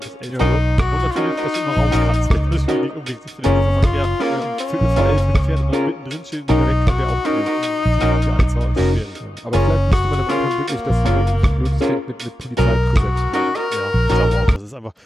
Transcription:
0.02 closed hi-hat
0.23 closed hi-hat
0.39 B1 C#4 D#4 F#4 A#4 D#5, closed hi-hat
0.78 F#4, kick, cross-stick, closed hi-hat
1.00 closed hi-hat
1.11 F4
1.15 C#4 D#4 F#4 A#4 D#5, closed hi-hat
1.37 F#4 A#4 D#5, closed hi-hat
1.54 closed hi-hat
1.77 A#1
1.91 A#1 C#4 D#4 F#4 A#4 D#5, closed hi-hat
2.14 closed hi-hat
2.30 C#2, kick, cross-stick, closed hi-hat
2.52 closed hi-hat
2.68 C#4 D#4 F#4 A#4 D#5, closed hi-hat
2.90 muted clean electric guitar stroke
3.06 closed hi-hat
3.28 closed hi-hat
3.44 F#1 C#4 F4 G#4 A#4, closed hi-hat
3.83 F4, kick, cross-stick, closed hi-hat
4.04 closed hi-hat
4.20 A#3 C#4 F4 G#4 A#4, open hi-hat
4.42 closed hi-hat
4.58 C#4, closed hi-hat
4.81 A#1
4.96 F#1 C#4 F4 G#4 A#4, closed hi-hat
5.18 muted clean electric guitar stroke, closed hi-hat
5.35 C#2, kick, cross-stick, closed hi-hat
5.57 closed hi-hat
5.73 C#4 F4 G#4 A#4, closed hi-hat
6.11 closed hi-hat
6.32 closed hi-hat
6.48 B1 C#4 D#4 F#4 A#4, closed hi-hat
6.87 F#4, kick, cross-stick, closed hi-hat
7.08 closed hi-hat
7.25 C#4 D#4 F#4 A#4, closed hi-hat
7.46 D#4 F#4 A#4, closed hi-hat
7.63 closed hi-hat
7.85 A#1
8.01 A#1 C#4 D#4 F#4 A#4, closed hi-hat
8.22 closed hi-hat
8.39 B1, kick, cross-stick, closed hi-hat
8.61 closed hi-hat
8.76 F1 C#4 D#4 F#4 A#4, open hi-hat
9.15 closed hi-hat
9.37 closed hi-hat
9.53 F#1 C#4 F4 G#4 A#4, closed hi-hat
9.92 F#4, kick, cross-stick, closed hi-hat
10.13 closed hi-hat
10.28 C#4 F4 G#4 A#4, closed hi-hat
10.51 closed hi-hat
10.68 A#3, closed hi-hat
10.90 A#1
11.05 F#1 C#4 F4 G#4 A#4, closed hi-hat
11.27 muted clean electric guitar stroke, closed hi-hat
11.43 C#2, kick, cross-stick, closed hi-hat
11.65 closed hi-hat
11.80 C#4 F4 G#4 A#4, closed hi-hat
12.20 closed hi-hat
12.41 closed hi-hat
12.57 B1 C#4 D#4 F#4 A#4 D#5, closed hi-hat
12.96 F#4, kick, cross-stick, closed hi-hat
13.17 closed hi-hat
13.33 C#4 D#4 F#4 A#4 D#5, closed hi-hat
13.55 F#4 A#4 D#5, closed hi-hat
13.72 closed hi-hat
13.94 A#1
14.09 A#1 C#4 D#4 F#4 A#4 D#5, closed hi-hat
14.31 closed hi-hat
14.48 C#2, kick, cross-stick, closed hi-hat

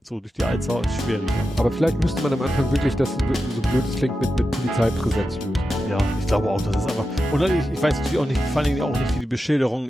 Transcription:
0.39 F#1 F#3 A3 C#4 E4 G#4, kick, closed hi-hat, muted conga, low conga
0.54 muted clean electric guitar stroke
0.69 muted clean electric guitar stroke, closed hi-hat, muted conga, high conga
0.84 F#1 A3 E4 A4, kick
0.98 F#3 A3 C#4 E4 G#4, snare, closed hi-hat, muted conga
1.14 muted clean electric guitar stroke
1.27 G#1 A3 E4 G#4, kick, snare, open hi-hat, low conga
1.43 muted clean electric guitar stroke
1.57 F#3 A3 C#4 E4 G#4, muted clean electric guitar stroke, kick, closed hi-hat, muted conga
1.72 muted clean electric guitar stroke
1.87 A1, closed hi-hat, muted conga, high conga
2.02 F#3 G#3 C#4 E4 B4, muted clean electric guitar stroke, kick
2.08 A3
2.17 muted clean electric guitar stroke, snare, closed hi-hat
2.32 muted clean electric guitar stroke, high conga
2.46 F1 A3 E4 G#4, open hi-hat, high conga, low conga
2.60 F#3 A3 C#4 E4 G#4, muted clean electric guitar stroke
2.76 F#1 A3 E4 G#4, kick, closed hi-hat, muted conga, low conga
2.91 muted clean electric guitar stroke
3.05 F#3 A3 C#4 E4 G#4, muted clean electric guitar stroke, closed hi-hat, high conga
3.20 F#1 A3 E4 G#4, kick
3.34 snare, closed hi-hat
3.49 muted clean electric guitar stroke, snare
3.63 A1 F#3 A3 C#4 E4 G#4, kick, open hi-hat, muted conga, low conga
3.79 muted clean electric guitar stroke
3.93 muted clean electric guitar stroke, closed hi-hat
4.08 F#3 A3 C#4 E4 G#4, muted clean electric guitar stroke
4.23 F#1, closed hi-hat, muted conga, high conga
4.38 muted clean electric guitar stroke, kick
4.53 muted clean electric guitar stroke, snare, closed hi-hat, muted conga
4.66 F#3 A3 C#4 E4 G#4, high conga
4.82 D#1, muted clean electric guitar stroke, open hi-hat, muted conga, high conga, low conga
4.97 muted clean electric guitar stroke
5.11 E1 F#3 B3 D4 E4 A4, kick, closed hi-hat, low conga
5.27 muted clean electric guitar stroke
5.40 muted clean electric guitar stroke, closed hi-hat, muted conga, high conga
5.55 E1 B3 D4 B4, kick
5.70 F#3 B3 D4 E4 A4, snare, closed hi-hat
5.86 muted clean electric guitar stroke
5.99 G#1 B3 D4 A4, kick, open hi-hat, muted conga, low conga
6.14 muted clean electric guitar stroke
6.29 F#3 B3 D4 E4 A4, muted clean electric guitar stroke, kick, closed hi-hat
6.44 muted clean electric guitar stroke
6.58 A1, closed hi-hat, muted conga, high conga
6.73 F#3 B3 D4 E4 A4, muted clean electric guitar stroke, kick
6.88 muted clean electric guitar stroke, snare, closed hi-hat
7.03 muted clean electric guitar stroke, high conga
7.16 C#2 G#3 B3 C#4 E4 G#4, kick, open hi-hat, muted conga, high conga, low conga
7.33 muted clean electric guitar stroke
7.47 C#2 B3 E4 G#4, closed hi-hat, low conga
7.63 muted clean electric guitar stroke
7.76 G#3 B3 C#4 E4 G#4, muted clean electric guitar stroke, closed hi-hat, muted conga, high conga
7.91 C#2 B3 E4 G#4, kick
8.06 snare, closed hi-hat, muted conga
8.22 muted clean electric guitar stroke
8.35 B1 G#3 B3 C#4 E4 G#4, kick, open hi-hat, low conga
8.50 muted clean electric guitar stroke
8.64 kick, closed hi-hat, muted conga
8.79 G#3 B3 C#4 E4 G#4, muted clean electric guitar stroke
8.94 G#1 B3 E4 G#4, closed hi-hat, muted conga, high conga
9.09 muted clean electric guitar stroke, kick, snare

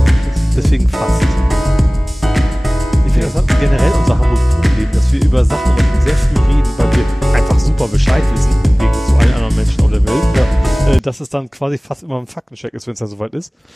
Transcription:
Already playing: C#2 C#4 E4 A4 B4 C#5
0.08 kick, snare, clap, closed hi-hat, shaker
0.23 shaker
0.36 A1, open hi-hat, shaker
0.51 shaker
0.65 kick, closed hi-hat, shaker
0.80 B1, shaker
0.93 C#4 E4 A4 B4 D#5, open hi-hat, shaker
1.08 A1, shaker
1.22 C#4 E4 A4 B4 C#5, kick, snare, clap, closed hi-hat, shaker
1.37 B1, shaker
1.50 E1 D#4 E4 G#4 B4 D#5, open hi-hat, shaker
1.65 F#1, shaker
1.79 E1, kick, closed hi-hat, shaker
1.94 shaker
2.07 open hi-hat, shaker
2.23 G#1 D#4 E4 G#4 B4 F#5, shaker
2.36 kick, snare, clap, closed hi-hat, shaker
2.51 shaker
2.64 E1 D#4 E4 G#4 B4 D#5, open hi-hat, shaker
2.80 shaker
2.93 kick, closed hi-hat, shaker
3.08 F#1, shaker
3.21 open hi-hat, shaker
3.37 E1, shaker
3.50 D#4 E4 G#4 B4 D#5, kick, snare, clap, closed hi-hat, shaker
3.65 G#1, shaker
3.78 B1 B3 E4 F#4 B4 E5, open hi-hat, shaker
3.94 A1, shaker
4.07 B1, kick, closed hi-hat, shaker
4.22 B3 E4 F#4 B4 E5, shaker
4.36 open hi-hat, shaker
4.51 E2, shaker
4.64 kick, snare, clap, closed hi-hat, shaker
4.79 shaker
4.93 B1, open hi-hat, shaker
5.08 shaker
5.21 kick, closed hi-hat, shaker
5.37 C#2, shaker
5.50 B3 E4 F#4 B4 E5, open hi-hat, shaker
5.65 B1, shaker
5.79 B3 E4 F#4 B4 E5, kick, snare, clap, closed hi-hat, shaker
5.94 C#2, shaker
6.08 F#1, clap, open hi-hat, shaker
6.22 E1, shaker
6.35 F#1 C#4 F#4 G#4 A4 C#5, kick, closed hi-hat, shaker
6.51 shaker
6.65 open hi-hat, shaker
6.79 A1 C#4 F#4 G#4 A4 C#5, shaker
6.93 kick, snare, clap, closed hi-hat, shaker
7.09 shaker
7.22 F#1 C#4 F#4 G#4 A4 C#5, open hi-hat, shaker
7.37 shaker
7.50 kick, closed hi-hat, shaker
7.65 G#1, shaker
7.79 open hi-hat, shaker
7.94 F#1, shaker
8.07 C#4 F#4 G#4 A4 C#5, kick, snare, clap, closed hi-hat, shaker
8.23 G#1, shaker
8.36 F#1, open hi-hat, shaker
8.51 G#1, shaker
8.65 A1, kick, closed hi-hat, shaker
8.79 C#4 E4 A4 B4 C#5, shaker
8.93 open hi-hat, shaker
9.08 C#2, shaker
9.22 kick, snare, clap, closed hi-hat, shaker
9.37 shaker
9.50 A1, open hi-hat, shaker
9.65 shaker
9.79 kick, closed hi-hat, shaker
9.94 B1, shaker
10.07 C#4 E4 A4 B4 C#5, open hi-hat, shaker
10.23 A1, shaker
10.36 C#4 E4 A4 B4 E5, kick, snare, clap, closed hi-hat, shaker
10.51 B1, shaker
10.64 E1 D#4 E4 G#4 B4 D#5, open hi-hat, shaker
10.80 F#1, shaker
10.93 E2, kick, closed hi-hat, shaker

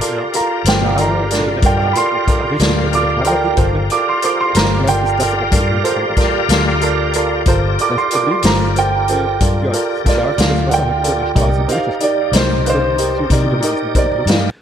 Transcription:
Already playing: G4 A#4 D5 F5
0.00 F4 A4 A#4 D5, closed hi-hat
0.33 F4 A4 A#4 F5 A#5, closed hi-hat
0.65 G1 F4 A4 A#4 C5, snare, closed hi-hat
0.69 G5
0.97 F4 A4 A#4 D5 A#5, closed hi-hat
1.30 F4 A4 A#4 D5, snare, closed hi-hat
1.62 G2 F4 A4 A#4 D5 G5, kick, closed hi-hat
1.93 F4 A4 A#4 D5 B5, closed hi-hat
1.97 C6
2.27 F4 A4 A#4 D5, kick, closed hi-hat
2.60 D2 F4 A4 A#4 D5, snare, closed hi-hat
2.93 F4 A4 A#4 D5 D6, closed hi-hat
3.24 F4 A4 A#4 D5 G5, closed hi-hat
3.57 G1 F4 G4 A4 A#4 C5 D5 F5, kick, closed hi-hat
3.90 F4 A4 A#4 D5 D6, closed hi-hat
4.09 C6
4.22 F4 A4 A#4 C5 D6, closed hi-hat
4.41 C6
4.55 G1 F4 A4 A#4 C5 A#5, snare, closed hi-hat
4.87 F4 A4 A#4 D5 G5, closed hi-hat
5.20 F4 A4 A#4 D5, closed hi-hat
5.52 G2 F4 A4 A#4 D5, kick, closed hi-hat
5.84 F4 A4 A#4 C5, closed hi-hat
6.16 F4 A4 A#4 D5, kick, snare, closed hi-hat
6.49 D2 F4 A4 A#4 F5, snare, closed hi-hat
6.81 F4 A4 A#4 D5, closed hi-hat
7.13 F4 A4 A#4 D5, closed hi-hat
7.46 G1 F4 G4 A4 A#4 C5 D5, kick, closed hi-hat
7.79 F4 A4 A#4 D5 D6, closed hi-hat
7.98 C6
8.11 F4 A4 A#4 D5, closed hi-hat
8.15 D6
8.31 C6
8.42 G1 F4 A4 A#4 C5 A#5, snare, closed hi-hat
8.76 F4 A4 A#4 C5 G5, closed hi-hat
9.08 F4 A4 A#4 C5, closed hi-hat
9.40 G2 F4 A4 A#4 D5, kick, closed hi-hat
9.73 F4 A4 A#4 D5, closed hi-hat
10.06 F4 A4 A#4 D5 F5, kick, snare, closed hi-hat
10.37 D2 F4 A4 A#4 D5 F5, snare, closed hi-hat
10.69 F4 A4 A#4 D5 F#5, closed hi-hat
10.74 G5
11.03 F4 A4 A#4 D5, closed hi-hat
11.35 C2 D#4 G4 A#4 D5, kick, closed hi-hat
11.68 D#4 G4 A#4 C5 F5, closed hi-hat
12.00 D#4 G4 A#4 D5, closed hi-hat
12.32 C2 D#4 G4 A#4 C5, snare, closed hi-hat
12.36 C5
12.65 D#4 G4 A#4 B4 F5, closed hi-hat
12.70 C5
12.98 D#4 G4 A#4 D#5, closed hi-hat
13.30 C3 D#4 G4 A#4 D5, kick, closed hi-hat
13.62 D#4 G4 A#4 D#5, closed hi-hat
13.95 D#4 G4 A#4 C5 D5, kick, closed hi-hat
14.26 G2 D#4 G4 A#4 D5 F5, snare, closed hi-hat

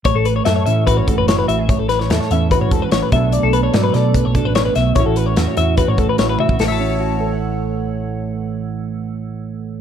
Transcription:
0.05 A1 A2 C#5, kick, closed hi-hat
0.15 A1 A4
0.25 B4, closed hi-hat
0.36 C#5
0.45 F#2 A4 E5, snare, closed hi-hat
0.56 C#5
0.66 A2 E3 C#4 E5, closed hi-hat
0.87 F#4 B4, kick, closed hi-hat
0.97 A1 C#5
1.08 A2 A4, kick, closed hi-hat
1.18 F#1 B4
1.28 E4 C#5, snare, closed hi-hat
1.38 B4
1.47 A1 F#4 E5, closed hi-hat
1.59 G#4
1.69 A2 C#5, kick, closed hi-hat
1.79 A1 A4
1.89 B4, snare, closed hi-hat
2.00 C#5, snare
2.10 E2 A4 E5, snare, closed hi-hat
2.21 C#5, snare
2.31 E2 E3 C#4 E5, closed hi-hat
2.51 F#4 B4, kick, closed hi-hat
2.61 A2 C#5
2.71 E2 G#2 A4, kick, closed hi-hat
2.82 B4
2.92 A1 A2 C#5, snare, closed hi-hat
3.03 B4
3.12 B1 B2 F#3 A3 D4 A4 E5, kick, closed hi-hat
3.32 D5, closed hi-hat
3.43 B1 A4
3.53 A4 B4, closed hi-hat
3.63 C#5
3.73 G#2 F#3 A3 D5, snare, closed hi-hat
3.84 B4
3.94 B2 A4 D5, snare, closed hi-hat
4.14 F#2 B4, kick, closed hi-hat
4.25 B1 C#5
4.35 D4 A4, kick, closed hi-hat
4.45 A1 B4
4.55 B4 C#5, snare, closed hi-hat
4.65 B4
4.75 B1 B2 E5, snare, closed hi-hat
4.95 A1 A2 E3 C#4 C#5, kick, closed hi-hat
4.99 E4 F#4
5.06 A1 A4
5.16 B4, closed hi-hat
5.26 C#5
5.37 E2 F#4 E5, snare, closed hi-hat
5.48 C#5
5.57 E2 E3 C#4 E5, closed hi-hat
5.77 F#4 B4, kick, closed hi-hat
5.88 A2 C#5
5.98 E2 A2 A4, kick, closed hi-hat
6.09 B4
6.18 A1 E4 C#5, snare, closed hi-hat
6.29 B4
6.39 F#4 E5, high tom
6.49 A1, kick
6.59 A1 A2 A4, snare, open hi-hat
6.64 C#5 E5
6.70 E3 A5
6.80 C#4
6.90 E4
7.00 F#4
7.20 A4
7.27 C#5
7.33 F#5

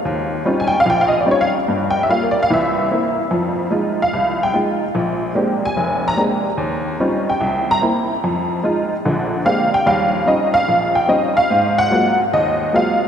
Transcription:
0.05 D#2
0.45 G3 C4 C#4 D#4 F4
0.60 G#5
0.68 G5
0.80 F5
0.86 A#1
0.90 G5
1.01 F5
1.08 D#5
1.21 D5
1.26 G3 C4 C#4 D#4 F4
1.31 C#5
1.41 F5
1.68 G2
1.91 G5
2.03 E5
2.09 G3 A#3 F4 F5
2.23 A#4
2.31 D5
2.43 F5
2.50 C2 E3 E5
2.91 A#3 C4 E4
3.31 F2 F3
3.71 G#3 D#4 F4
4.02 F5
4.13 C2
4.43 G5
4.54 G#3 D#4 F4
4.95 A#1
5.35 G#3 A#3 C4 D4 G4
5.65 G#5
5.77 F1
6.08 A#5
6.17 G#3 A#3 C4 D4 G4
6.57 D#2
7.00 G3 C4 C#4 D#4 F4
7.30 G5
7.41 C2
7.71 A#5
7.82 A#3 C4 E4
8.24 F2
8.63 G#3 D#4 F4
9.05 A#1 D3
9.45 G#3 A#3 C4 D4 G4 F5
9.74 G5
9.86 D#2 G3 F5
10.26 F3 G3 C4 C#4 D#4 D#5
10.54 F5
10.68 A#1
10.95 G5
11.08 F3 G3 C4 C#4 D#4 D#5
11.37 F5
11.50 G#2
11.78 F#5
11.90 F#3 G#3 A#3 C4 F4
12.33 D#2 D#5
12.73 F#3 G#3 A#3 C4 F4 F5

